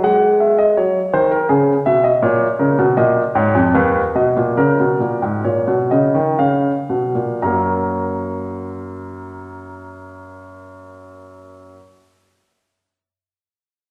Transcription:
0.03 G#3 F#5
0.40 E5
0.58 D#5
0.77 F#3 C#5
1.13 D#3 C5
1.31 A#4
1.49 C#3 G#4
1.86 B2 E5
2.04 D#5
2.22 A#2 C#5
2.59 C#3 A#4
2.78 B2
2.97 A#2 D#5
3.35 G#2 C#5
3.55 F2
3.75 D#2 B4
4.15 B2 D#5
4.37 A#2
4.57 C#3 A#4
4.80 B2
5.00 A#2
5.22 G#2
5.44 A#2 C#5
5.68 B2
5.91 C#3 D#5
6.14 D#3
6.39 C#3 F5
6.89 B2
7.15 A#2
7.42 F#2 F#3 A#3 A#5

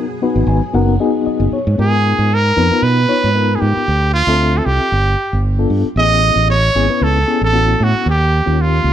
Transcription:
Already playing: F#3 B3 G#4
0.22 B3 D#4 F#4 B4
0.36 G#1
0.47 G#1 G#5
0.74 F#1 B3 D#4 F#4 A#4 F#5
1.00 B3 D#4 F#4 G#4 D#5
1.26 D#5, muted fingered electric bass stroke
1.40 F#1
1.52 C#5, muted fingered electric bass stroke
1.67 G#2
1.78 G#2 B3 D#4 F4 G#4 A#4
2.19 G#2
2.34 A#4
2.56 F2 B3 D#4 F4 B4
2.71 B3 D#4 F4 B4, muted fingered electric bass stroke
2.82 B2 B4
3.08 B3 D#4 F4 C#5
3.24 G#2
3.34 B3 D#4 F4 A#4
3.55 G#4
3.60 G#2 G4
3.77 muted fingered electric bass stroke
3.88 D2
4.13 F4
4.27 D2 C4 F4 A4 E5
4.57 A4
4.65 C2 G4
4.81 muted fingered electric bass stroke
4.92 G1
5.33 G1
5.58 B3 D4 F4 A4
5.70 G2
5.85 muted fingered electric bass stroke
5.96 A1 B3 C#4 E4 G#4 D#5
6.36 A1
6.50 C#5
6.75 G#1 B3 C#4 E4 G#4
6.89 B3 C#4 E4 B4, muted fingered electric bass stroke
7.01 C#2 A4
7.27 B3 C#4 E4 G#4
7.41 A1 A4
7.53 B3 C#4 E4 F#4
7.80 A2 F#4
7.95 muted fingered electric bass stroke
8.06 D#2 G4
8.46 D#2 A#3 C#4 F4 G4
8.61 F4
8.84 C#2

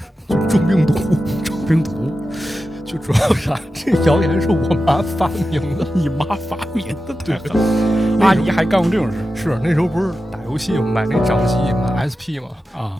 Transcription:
0.29 G1 G2 A3 G4 B4
3.92 E2 E3 G3 E4 B4
7.53 A1 A2 A3 G4 C5
10.69 A3 G4 A4
11.14 B1 B2 B3 F#4 D5

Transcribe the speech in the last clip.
就中病毒，中病毒，就主要啥？这谣言是我妈发明的，你妈发明的，对，那时候 阿姨还干过这种事是那时候不是打游戏嘛，买那掌机买 S P 嘛，啊？